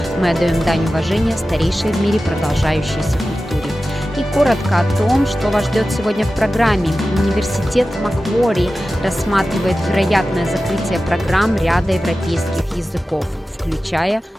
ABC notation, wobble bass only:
X:1
M:4/4
L:1/16
Q:"Swing 16ths" 1/4=95
K:Em
V:1 name="Wobble bass" clef=bass
E,,,3 z12 z | G,,,3 z4 G,,,6 z3 | G,,,3 z2 D,, z2 G,,,3 D,,4 z | E,,,3 z4 E,,,6 z3 |
E,,,3 z12 z |]